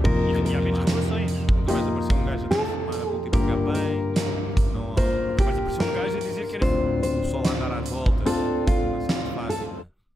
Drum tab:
CC |x---------------|----------------|----------------|
HH |--x-x-x-x-x-x-x-|x-x-x-x-x-x-x-x-|x-x-x-x-x-x-x-x-|
SD |----o-------o---|----o-------o---|----o-------o---|
BD |o------o--o-----|o-----o-o-o-----|o------o--o-----|